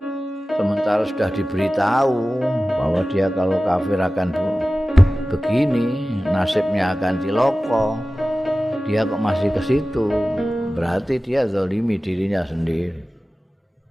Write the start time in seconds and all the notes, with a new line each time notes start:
Already playing: C#4
0.49 D#4
0.77 D#4
1.04 C#4
1.31 C#4
1.59 D#4
1.86 C#4
2.41 D#4
2.69 D#4
2.97 C#4
3.24 C#4
3.51 D#4
3.79 C#4
4.33 D#4
4.61 D#4
4.88 C#4
5.16 C#4
5.43 D#4
5.70 C#4
6.25 D#4
6.53 D#4
6.80 C#4
7.08 C#4
7.35 D#4
7.63 C#4
8.18 D#4
8.45 D#4
8.72 C#4
9.00 C#4
9.28 D#4
9.55 C#4
10.10 D#4
10.38 A#3